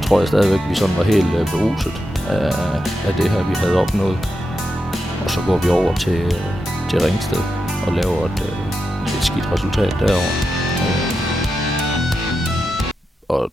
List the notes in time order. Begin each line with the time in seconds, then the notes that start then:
Already playing: D3 A3 E4
0.06 D2 F#3, kick, closed hi-hat
0.41 D2 A3, closed hi-hat
0.76 D2 F#3, snare, closed hi-hat
1.11 D2 A3, closed hi-hat
1.46 D#2 E4, closed hi-hat
1.80 E1 E3, kick, closed hi-hat
2.15 E1 G3, kick, closed hi-hat
2.50 D2 B3, closed hi-hat
2.85 E1 G3, snare, closed hi-hat
3.18 E1 B3, closed hi-hat
3.53 E1 F#4, closed hi-hat
3.88 E1 E3, kick, closed hi-hat
4.23 E1 G3, kick, closed hi-hat
4.58 E1 B3, closed hi-hat
4.93 E1 G3, snare, closed hi-hat
5.27 E1 B3, closed hi-hat
5.61 F#1 F#4, closed hi-hat
5.96 G1 G2, kick, closed hi-hat
6.30 G1 G3, kick, closed hi-hat
6.65 E1 B3, closed hi-hat
6.98 G1 G3, snare, closed hi-hat
7.33 G1 B3, closed hi-hat
7.67 G1 D4, closed hi-hat
8.02 G1 G2, kick, closed hi-hat
8.37 G1 G3, kick, closed hi-hat
8.69 G1 B3, closed hi-hat
9.03 G1 G3, snare
9.23 kick
9.37 G1 B3
9.57 kick
9.74 F#1 D4, kick
9.91 floor tom
10.07 E1 E2 B2 E3 A5, kick, crash
10.41 F1 F2 C3 F3, kick, ride
10.77 G5, ride
11.10 E1 E2 B2 E3, snare, ride
11.43 D2 D3 A3 D4, kick, ride
11.79 F#5, ride
11.94 E1 E2 B2
12.12 A1 A2 E3, kick, ride
12.27 E1 E2 B2
12.46 E5, ride
12.79 E1 E2 B2 E3 C#5, kick, ride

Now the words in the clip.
tror jeg stadigvæk, vi sådan var helt øh, beruset af, af det her, vi havde opnået. Og så går vi over til, øh, til Ringsted og laver et, øh, et skidt resultat derover. Øhm, og,